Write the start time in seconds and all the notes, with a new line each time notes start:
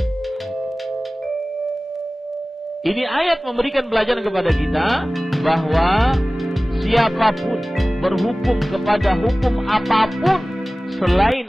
Already playing: C5
0.24 closed hi-hat
0.40 E5, closed hi-hat
0.79 closed hi-hat
1.05 closed hi-hat
1.22 D5
4.09 G4
4.48 D2 D3 F3 C4 D4 F4 A4, kick, closed hi-hat
4.89 closed hi-hat
5.14 F3 C4 D4 A4, closed hi-hat
5.33 snare, closed hi-hat
5.57 closed hi-hat
5.71 F3 C4 D4 G4, kick, closed hi-hat
5.98 B1 F3 C4 D4, kick, closed hi-hat
6.03 A4
6.13 kick, closed hi-hat
6.40 closed hi-hat
6.56 A1, kick, closed hi-hat
6.82 closed hi-hat
6.97 F4 C5, snare, closed hi-hat
7.23 A4 D5
7.37 C5 F5, closed hi-hat
7.63 D5 A5, closed hi-hat
7.75 C3 G3 A3 C4 F4 A4, kick
7.80 closed hi-hat
8.18 closed hi-hat
8.44 G3 C4 F4, kick, closed hi-hat
8.48 A4
8.62 snare, closed hi-hat
8.86 closed hi-hat
9.01 C3 G3 C4 E4 B4, kick, closed hi-hat
9.26 kick, closed hi-hat
9.42 kick, closed hi-hat
9.69 closed hi-hat
9.86 closed hi-hat
10.12 closed hi-hat
10.26 snare, closed hi-hat
10.66 closed hi-hat
10.92 closed hi-hat
11.06 D2 D3 F3 C4 D4 A4, kick, closed hi-hat